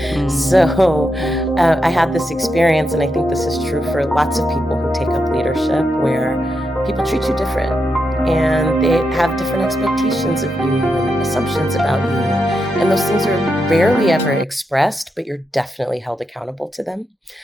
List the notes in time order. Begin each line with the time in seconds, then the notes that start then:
Already playing: C2 C4 G4 C5 D#5 G5
0.04 D#5
0.28 C6
0.52 C4
0.99 C5
1.23 G4
1.47 C5
1.95 D#5
2.19 C6
2.43 D#2 A#3 D#4
2.64 F5
2.91 A#4
3.03 A#5
3.16 F4
3.39 A#4
3.87 D#5
4.11 A#5
4.35 A#3
4.84 A#4
5.07 F4
5.31 A#4
5.56 D#4
5.79 D#4
6.03 A#3
6.27 C2 C4
6.76 C5
6.81 C5
6.99 G4
7.23 C5
7.71 D#5
7.95 C6
8.00 G5
8.19 C4
8.67 C5
8.91 G4
9.15 C5
9.63 D#5
9.87 C6
10.11 G1 G3 A#3
10.37 F4
10.57 G4 A#4
10.83 F4
11.07 G4
11.55 A#4
11.79 F5
12.03 A#3
12.51 G4
12.75 F4
12.99 G4
13.24 A#3
13.47 D4
13.72 G4
13.95 C2 C4
14.13 C5
14.19 closed hi-hat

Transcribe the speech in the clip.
Mm. So uh, I had this experience, and I think this is true for lots of people who take up leadership, where people treat you different and they have different expectations of you and assumptions about you. And those things are rarely ever expressed, but you're definitely held accountable to them.